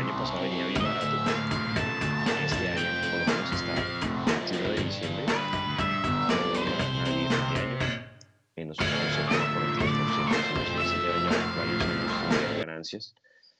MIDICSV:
0, 0, Header, 1, 6, 480
1, 0, Start_track
1, 0, Tempo, 501672
1, 740, Time_signature, 4, 2, 24, 8
1, 12083, End_track
2, 0, Start_track
2, 0, Title_t, "Lead electric guitar"
2, 0, Program_c, 0, 29
2, 769, Note_on_c, 0, 76, 81
2, 1219, Note_off_c, 0, 76, 0
2, 1223, Note_on_c, 0, 77, 80
2, 1698, Note_on_c, 0, 81, 97
2, 1716, Note_off_c, 0, 77, 0
2, 2146, Note_off_c, 0, 81, 0
2, 2176, Note_on_c, 0, 81, 103
2, 2645, Note_off_c, 0, 81, 0
2, 2649, Note_on_c, 0, 79, 92
2, 3139, Note_on_c, 0, 77, 68
2, 3151, Note_off_c, 0, 79, 0
2, 3825, Note_off_c, 0, 77, 0
2, 5049, Note_on_c, 0, 71, 83
2, 5505, Note_off_c, 0, 71, 0
2, 5547, Note_on_c, 0, 76, 100
2, 5995, Note_off_c, 0, 76, 0
2, 6027, Note_on_c, 0, 74, 94
2, 6268, Note_on_c, 0, 72, 74
2, 6276, Note_off_c, 0, 74, 0
2, 7192, Note_off_c, 0, 72, 0
2, 8414, Note_on_c, 0, 77, 107
2, 8883, Note_off_c, 0, 77, 0
2, 8887, Note_on_c, 0, 76, 98
2, 9360, Note_off_c, 0, 76, 0
2, 9364, Note_on_c, 0, 74, 96
2, 9826, Note_on_c, 0, 72, 86
2, 9870, Note_off_c, 0, 74, 0
2, 10311, Note_on_c, 0, 76, 86
2, 10340, Note_off_c, 0, 72, 0
2, 10795, Note_off_c, 0, 76, 0
2, 10799, Note_on_c, 0, 77, 90
2, 11967, Note_off_c, 0, 77, 0
2, 12083, End_track
3, 0, Start_track
3, 0, Title_t, "Transistor combo organ"
3, 0, Program_c, 1, 18
3, 8405, Note_on_c, 1, 57, 64
3, 8405, Note_on_c, 1, 69, 66
3, 8406, Note_on_c, 1, 53, 61
3, 8412, Note_on_c, 1, 62, 56
3, 10070, Note_off_c, 1, 69, 0
3, 10080, Note_on_c, 1, 60, 54
3, 10081, Note_off_c, 1, 62, 0
3, 10082, Note_on_c, 1, 69, 61
3, 12083, Note_off_c, 1, 53, 0
3, 12083, Note_off_c, 1, 57, 0
3, 12083, Note_off_c, 1, 60, 0
3, 12083, Note_off_c, 1, 69, 0
3, 12083, End_track
4, 0, Start_track
4, 0, Title_t, "Distorted electric guitar"
4, 0, Program_c, 2, 30
4, 0, Note_on_c, 2, 60, 55
4, 0, Note_on_c, 2, 67, 67
4, 0, Note_on_c, 2, 72, 74
4, 7, Note_on_c, 2, 64, 63
4, 245, Note_off_c, 2, 60, 0
4, 256, Note_on_c, 2, 60, 61
4, 483, Note_off_c, 2, 67, 0
4, 495, Note_on_c, 2, 67, 68
4, 729, Note_on_c, 2, 38, 69
4, 733, Note_off_c, 2, 64, 0
4, 737, Note_off_c, 2, 67, 0
4, 738, Note_off_c, 2, 60, 0
4, 738, Note_off_c, 2, 72, 0
4, 963, Note_on_c, 2, 45, 55
4, 1212, Note_on_c, 2, 57, 66
4, 1439, Note_on_c, 2, 65, 73
4, 1672, Note_off_c, 2, 57, 0
4, 1683, Note_on_c, 2, 57, 68
4, 1929, Note_on_c, 2, 50, 57
4, 1936, Note_off_c, 2, 38, 0
4, 2155, Note_off_c, 2, 45, 0
4, 2167, Note_on_c, 2, 45, 64
4, 2411, Note_off_c, 2, 65, 0
4, 2413, Note_off_c, 2, 57, 0
4, 2414, Note_off_c, 2, 45, 0
4, 2414, Note_on_c, 2, 41, 62
4, 2416, Note_off_c, 2, 50, 0
4, 2642, Note_off_c, 2, 41, 0
4, 2653, Note_on_c, 2, 41, 70
4, 2896, Note_on_c, 2, 53, 52
4, 3138, Note_on_c, 2, 60, 70
4, 3383, Note_on_c, 2, 65, 75
4, 3603, Note_off_c, 2, 60, 0
4, 3614, Note_on_c, 2, 60, 64
4, 3860, Note_off_c, 2, 41, 0
4, 3864, Note_on_c, 2, 57, 53
4, 4089, Note_off_c, 2, 53, 0
4, 4100, Note_on_c, 2, 53, 69
4, 4326, Note_off_c, 2, 60, 0
4, 4337, Note_on_c, 2, 60, 68
4, 4582, Note_off_c, 2, 60, 0
4, 4584, Note_off_c, 2, 53, 0
4, 4586, Note_off_c, 2, 57, 0
4, 4586, Note_off_c, 2, 65, 0
4, 4588, Note_on_c, 2, 43, 65
4, 4836, Note_on_c, 2, 55, 59
4, 5068, Note_on_c, 2, 62, 75
4, 5312, Note_on_c, 2, 67, 77
4, 5536, Note_off_c, 2, 62, 0
4, 5548, Note_on_c, 2, 62, 68
4, 5790, Note_off_c, 2, 43, 0
4, 5793, Note_on_c, 2, 59, 57
4, 6030, Note_off_c, 2, 55, 0
4, 6041, Note_on_c, 2, 55, 63
4, 6263, Note_off_c, 2, 62, 0
4, 6275, Note_on_c, 2, 62, 64
4, 6512, Note_off_c, 2, 67, 0
4, 6513, Note_off_c, 2, 59, 0
4, 6513, Note_off_c, 2, 62, 0
4, 6515, Note_on_c, 2, 48, 67
4, 6516, Note_off_c, 2, 55, 0
4, 6753, Note_on_c, 2, 60, 49
4, 6999, Note_on_c, 2, 67, 71
4, 7238, Note_on_c, 2, 72, 73
4, 7473, Note_off_c, 2, 60, 0
4, 7474, Note_off_c, 2, 48, 0
4, 7475, Note_off_c, 2, 72, 0
4, 7476, Note_off_c, 2, 67, 0
4, 8423, Note_on_c, 2, 38, 71
4, 8664, Note_on_c, 2, 45, 63
4, 8906, Note_on_c, 2, 50, 69
4, 9154, Note_on_c, 2, 65, 74
4, 9391, Note_on_c, 2, 57, 67
4, 9608, Note_off_c, 2, 65, 0
4, 9620, Note_on_c, 2, 65, 68
4, 9625, Note_off_c, 2, 38, 0
4, 9865, Note_off_c, 2, 45, 0
4, 9867, Note_off_c, 2, 57, 0
4, 9879, Note_on_c, 2, 57, 66
4, 10103, Note_off_c, 2, 65, 0
4, 10105, Note_off_c, 2, 50, 0
4, 10107, Note_on_c, 2, 41, 71
4, 10113, Note_off_c, 2, 57, 0
4, 10346, Note_off_c, 2, 41, 0
4, 10357, Note_on_c, 2, 41, 80
4, 10596, Note_on_c, 2, 53, 62
4, 10834, Note_on_c, 2, 57, 74
4, 11066, Note_on_c, 2, 65, 76
4, 11310, Note_on_c, 2, 60, 75
4, 11539, Note_off_c, 2, 65, 0
4, 11546, Note_off_c, 2, 41, 0
4, 11551, Note_on_c, 2, 65, 66
4, 11774, Note_off_c, 2, 60, 0
4, 11785, Note_off_c, 2, 53, 0
4, 11785, Note_on_c, 2, 60, 74
4, 12018, Note_off_c, 2, 57, 0
4, 12030, Note_on_c, 2, 57, 67
4, 12083, Note_off_c, 2, 57, 0
4, 12083, Note_off_c, 2, 60, 0
4, 12083, Note_off_c, 2, 65, 0
4, 12083, End_track
5, 0, Start_track
5, 0, Title_t, "Fingered electric bass"
5, 0, Program_c, 3, 33
5, 132, Note_on_c, 3, 36, 74
5, 341, Note_off_c, 3, 36, 0
5, 724, Note_on_c, 3, 38, 90
5, 834, Note_off_c, 3, 38, 0
5, 979, Note_on_c, 3, 38, 72
5, 1495, Note_off_c, 3, 38, 0
5, 1575, Note_on_c, 3, 33, 89
5, 1678, Note_off_c, 3, 33, 0
5, 1683, Note_on_c, 3, 33, 85
5, 1794, Note_off_c, 3, 33, 0
5, 1926, Note_on_c, 3, 38, 87
5, 2139, Note_off_c, 3, 38, 0
5, 2287, Note_on_c, 3, 50, 78
5, 2396, Note_off_c, 3, 50, 0
5, 2406, Note_on_c, 3, 29, 80
5, 3033, Note_off_c, 3, 29, 0
5, 3130, Note_on_c, 3, 29, 86
5, 3342, Note_off_c, 3, 29, 0
5, 3367, Note_on_c, 3, 29, 76
5, 3581, Note_off_c, 3, 29, 0
5, 3963, Note_on_c, 3, 29, 73
5, 4179, Note_off_c, 3, 29, 0
5, 4565, Note_on_c, 3, 31, 82
5, 4678, Note_off_c, 3, 31, 0
5, 4813, Note_on_c, 3, 31, 80
5, 5336, Note_off_c, 3, 31, 0
5, 5413, Note_on_c, 3, 38, 89
5, 5523, Note_off_c, 3, 38, 0
5, 5530, Note_on_c, 3, 38, 72
5, 5642, Note_off_c, 3, 38, 0
5, 5771, Note_on_c, 3, 31, 92
5, 5985, Note_off_c, 3, 31, 0
5, 6130, Note_on_c, 3, 35, 84
5, 6448, Note_off_c, 3, 35, 0
5, 6499, Note_on_c, 3, 36, 95
5, 6917, Note_off_c, 3, 36, 0
5, 6983, Note_on_c, 3, 36, 90
5, 7193, Note_off_c, 3, 36, 0
5, 7226, Note_on_c, 3, 36, 77
5, 7332, Note_off_c, 3, 36, 0
5, 8424, Note_on_c, 3, 38, 85
5, 8839, Note_off_c, 3, 38, 0
5, 8896, Note_on_c, 3, 50, 90
5, 9314, Note_off_c, 3, 50, 0
5, 9381, Note_on_c, 3, 50, 90
5, 9590, Note_off_c, 3, 50, 0
5, 9744, Note_on_c, 3, 38, 81
5, 9951, Note_off_c, 3, 38, 0
5, 10100, Note_on_c, 3, 29, 88
5, 10514, Note_off_c, 3, 29, 0
5, 10583, Note_on_c, 3, 29, 70
5, 10995, Note_off_c, 3, 29, 0
5, 11057, Note_on_c, 3, 33, 93
5, 11265, Note_off_c, 3, 33, 0
5, 11416, Note_on_c, 3, 36, 87
5, 11828, Note_off_c, 3, 36, 0
5, 11899, Note_on_c, 3, 33, 83
5, 12083, Note_off_c, 3, 33, 0
5, 12083, End_track
6, 0, Start_track
6, 0, Title_t, "Drums"
6, 718, Note_on_c, 9, 42, 70
6, 726, Note_on_c, 9, 36, 105
6, 814, Note_off_c, 9, 42, 0
6, 821, Note_off_c, 9, 36, 0
6, 963, Note_on_c, 9, 42, 50
6, 1058, Note_off_c, 9, 42, 0
6, 1205, Note_on_c, 9, 38, 85
6, 1205, Note_on_c, 9, 42, 67
6, 1301, Note_off_c, 9, 38, 0
6, 1301, Note_off_c, 9, 42, 0
6, 1444, Note_on_c, 9, 42, 60
6, 1445, Note_on_c, 9, 36, 84
6, 1539, Note_off_c, 9, 42, 0
6, 1541, Note_off_c, 9, 36, 0
6, 1682, Note_on_c, 9, 42, 80
6, 1684, Note_on_c, 9, 36, 96
6, 1778, Note_off_c, 9, 42, 0
6, 1780, Note_off_c, 9, 36, 0
6, 1925, Note_on_c, 9, 36, 78
6, 1925, Note_on_c, 9, 42, 64
6, 2021, Note_off_c, 9, 36, 0
6, 2021, Note_off_c, 9, 42, 0
6, 2162, Note_on_c, 9, 38, 93
6, 2162, Note_on_c, 9, 42, 83
6, 2258, Note_off_c, 9, 38, 0
6, 2258, Note_off_c, 9, 42, 0
6, 2406, Note_on_c, 9, 36, 106
6, 2406, Note_on_c, 9, 38, 31
6, 2406, Note_on_c, 9, 42, 62
6, 2502, Note_off_c, 9, 36, 0
6, 2502, Note_off_c, 9, 38, 0
6, 2502, Note_off_c, 9, 42, 0
6, 2652, Note_on_c, 9, 42, 78
6, 2748, Note_off_c, 9, 42, 0
6, 2892, Note_on_c, 9, 42, 61
6, 2988, Note_off_c, 9, 42, 0
6, 3128, Note_on_c, 9, 38, 101
6, 3128, Note_on_c, 9, 42, 69
6, 3224, Note_off_c, 9, 38, 0
6, 3224, Note_off_c, 9, 42, 0
6, 3369, Note_on_c, 9, 36, 88
6, 3370, Note_on_c, 9, 42, 57
6, 3464, Note_off_c, 9, 36, 0
6, 3466, Note_off_c, 9, 42, 0
6, 3599, Note_on_c, 9, 42, 69
6, 3607, Note_on_c, 9, 36, 92
6, 3694, Note_off_c, 9, 42, 0
6, 3702, Note_off_c, 9, 36, 0
6, 3838, Note_on_c, 9, 42, 66
6, 3847, Note_on_c, 9, 36, 87
6, 3934, Note_off_c, 9, 42, 0
6, 3942, Note_off_c, 9, 36, 0
6, 4081, Note_on_c, 9, 38, 113
6, 4081, Note_on_c, 9, 42, 70
6, 4177, Note_off_c, 9, 38, 0
6, 4177, Note_off_c, 9, 42, 0
6, 4329, Note_on_c, 9, 38, 32
6, 4329, Note_on_c, 9, 42, 60
6, 4425, Note_off_c, 9, 38, 0
6, 4425, Note_off_c, 9, 42, 0
6, 4448, Note_on_c, 9, 36, 74
6, 4544, Note_off_c, 9, 36, 0
6, 4559, Note_on_c, 9, 42, 70
6, 4567, Note_on_c, 9, 36, 85
6, 4655, Note_off_c, 9, 42, 0
6, 4662, Note_off_c, 9, 36, 0
6, 4808, Note_on_c, 9, 42, 52
6, 4903, Note_off_c, 9, 42, 0
6, 5046, Note_on_c, 9, 38, 89
6, 5046, Note_on_c, 9, 42, 69
6, 5142, Note_off_c, 9, 38, 0
6, 5142, Note_off_c, 9, 42, 0
6, 5286, Note_on_c, 9, 42, 56
6, 5291, Note_on_c, 9, 36, 79
6, 5382, Note_off_c, 9, 42, 0
6, 5387, Note_off_c, 9, 36, 0
6, 5533, Note_on_c, 9, 42, 65
6, 5535, Note_on_c, 9, 36, 97
6, 5629, Note_off_c, 9, 42, 0
6, 5630, Note_off_c, 9, 36, 0
6, 5778, Note_on_c, 9, 36, 92
6, 5779, Note_on_c, 9, 42, 63
6, 5873, Note_off_c, 9, 36, 0
6, 5875, Note_off_c, 9, 42, 0
6, 6015, Note_on_c, 9, 38, 102
6, 6015, Note_on_c, 9, 42, 74
6, 6110, Note_off_c, 9, 38, 0
6, 6110, Note_off_c, 9, 42, 0
6, 6260, Note_on_c, 9, 42, 67
6, 6355, Note_off_c, 9, 42, 0
6, 6380, Note_on_c, 9, 36, 75
6, 6476, Note_off_c, 9, 36, 0
6, 6501, Note_on_c, 9, 36, 87
6, 6501, Note_on_c, 9, 42, 76
6, 6596, Note_off_c, 9, 36, 0
6, 6596, Note_off_c, 9, 42, 0
6, 6746, Note_on_c, 9, 42, 56
6, 6841, Note_off_c, 9, 42, 0
6, 6984, Note_on_c, 9, 38, 99
6, 6984, Note_on_c, 9, 42, 67
6, 7079, Note_off_c, 9, 38, 0
6, 7079, Note_off_c, 9, 42, 0
6, 7225, Note_on_c, 9, 36, 87
6, 7228, Note_on_c, 9, 42, 68
6, 7321, Note_off_c, 9, 36, 0
6, 7324, Note_off_c, 9, 42, 0
6, 7467, Note_on_c, 9, 36, 84
6, 7469, Note_on_c, 9, 49, 79
6, 7563, Note_off_c, 9, 36, 0
6, 7564, Note_off_c, 9, 49, 0
6, 8424, Note_on_c, 9, 36, 105
6, 8426, Note_on_c, 9, 49, 97
6, 8519, Note_off_c, 9, 36, 0
6, 8522, Note_off_c, 9, 49, 0
6, 8905, Note_on_c, 9, 38, 95
6, 8905, Note_on_c, 9, 46, 46
6, 9001, Note_off_c, 9, 38, 0
6, 9001, Note_off_c, 9, 46, 0
6, 9377, Note_on_c, 9, 46, 47
6, 9381, Note_on_c, 9, 36, 105
6, 9472, Note_off_c, 9, 46, 0
6, 9477, Note_off_c, 9, 36, 0
6, 9619, Note_on_c, 9, 38, 34
6, 9715, Note_off_c, 9, 38, 0
6, 9861, Note_on_c, 9, 38, 96
6, 9861, Note_on_c, 9, 46, 57
6, 9957, Note_off_c, 9, 38, 0
6, 9957, Note_off_c, 9, 46, 0
6, 10100, Note_on_c, 9, 36, 106
6, 10196, Note_off_c, 9, 36, 0
6, 10340, Note_on_c, 9, 46, 49
6, 10436, Note_off_c, 9, 46, 0
6, 10817, Note_on_c, 9, 38, 95
6, 10817, Note_on_c, 9, 46, 54
6, 10913, Note_off_c, 9, 38, 0
6, 10913, Note_off_c, 9, 46, 0
6, 11291, Note_on_c, 9, 46, 50
6, 11295, Note_on_c, 9, 36, 111
6, 11387, Note_off_c, 9, 46, 0
6, 11390, Note_off_c, 9, 36, 0
6, 11539, Note_on_c, 9, 38, 36
6, 11635, Note_off_c, 9, 38, 0
6, 11771, Note_on_c, 9, 38, 101
6, 11771, Note_on_c, 9, 46, 55
6, 11867, Note_off_c, 9, 38, 0
6, 11867, Note_off_c, 9, 46, 0
6, 12083, End_track
0, 0, End_of_file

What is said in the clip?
año pasado venía bien barato, este año, por lo menos hasta 21 de diciembre, no hubo rally de fin de año, menos 11,42%. Los inversionistas llevan ya varios años sin ver ganancias.